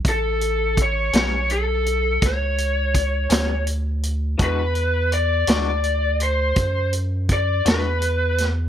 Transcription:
<<
  \new Staff \with { instrumentName = "Lead electric guitar" } { \time 12/8 \key a \major \tempo 4. = 55 a'4 cis''8 cis''8 a'4 cis''2 r4 | b'4 d''8 d''4 c''4 r8 d''8 b'4 r8 | }
  \new Staff \with { instrumentName = "Clean electric guitar" } { \time 12/8 \key a \major r4. <a, g b cis'>8 r2 r8 <a, g b cis'>8 r4 | <e gis d' fis'>8 r4 <e gis d' fis'>8 r2 r8 <e gis d' fis'>8 r4 | }
  \new Staff \with { instrumentName = "Sub bass" } { \clef bass \time 12/8 \key a \major a,,4. b,,4. cis,4. d,4. | e,4. d,4. fis,4. e,4. | }
  \new DrumStaff \with { instrumentName = "Drums" } \drummode { \time 12/8 <hh bd>8 hh8 <hh bd>8 <hh sn>8 hh8 hh8 <hh bd sn>8 hh8 <hh bd>8 <hh sn>8 hh8 hh8 | <hh bd>8 hh8 hh8 <hh sn>8 hh8 hh8 <hh bd>8 hh8 <hh bd>8 <hh sn>8 hh8 <hh sn>8 | }
>>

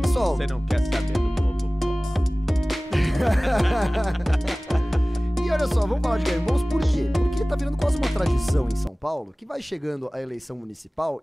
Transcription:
<<
  \new Staff \with { instrumentName = "Nylon-string guitar" } { \time 4/4 \key aes \mixolydian \tempo 4 = 135 f'4 r8 ees'4 f'4. | f'4 r8 ees'4 f'8 ees'8 c'8 | f'4 r8 ees'4 f'4. | f'4 r8 ees'4 f'8 ees'8 des'8 |
f'4 r8 ees'4 f'4. | }
  \new Staff \with { instrumentName = "808-style bass" } { \clef bass \time 4/4 \key aes \mixolydian aes,,4. aes,,4 ges,,8 aes,,4~ | aes,,8. aes,,8. aes,,8 r8 aes,,8 ees,16 aes,,8. | bes,,4. bes,,8 r8 bes,,8 bes,,4~ | bes,,8. bes,,4.~ bes,,16 bes,,8. bes,,8. |
aes,,4. aes,,4 ges,,8 aes,,4 | }
  \new DrumStaff \with { instrumentName = "Drums" } \drummode { \time 4/4 <hh bd>8 hh8 \tuplet 3/2 { hh16 r16 r16 <hh bd>16 hh16 hh16 <hh sn>16 hh16 hh16 <hh bd>16 r16 r16 } <hh bd>8 hh8 | hh8 hho16 bd16 \tuplet 3/2 { hh16 r16 r16 <hh bd>16 hh16 hh16 } <hh sn>8 <hh bd>16 hh16 hh16 bd8. | <hh bd>8 hh8 \tuplet 3/2 { hh16 r16 r16 <hh bd>16 hh16 hh16 <hh sn>16 hh16 hh16 <hh bd>16 r16 r16 } <hh bd>8 hh8 | hh8 hh16 bd16 hh8 hh8 <hh sn>8 <hh bd>8 hh16 bd8. |
<hh bd>8 hh8 \tuplet 3/2 { hh16 r16 r16 <hh bd>16 hh16 hh16 <hh sn>16 hh16 hh16 <hh bd>16 r16 r16 } <hh bd>8 hh8 | }
>>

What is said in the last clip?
Pessoal- Você não quer saber do povo pobre. E olha só, vamos falar de Guilherme Boulos por quê? Porque tá virando quase uma tradição em São Paulo que vai chegando a eleição municipal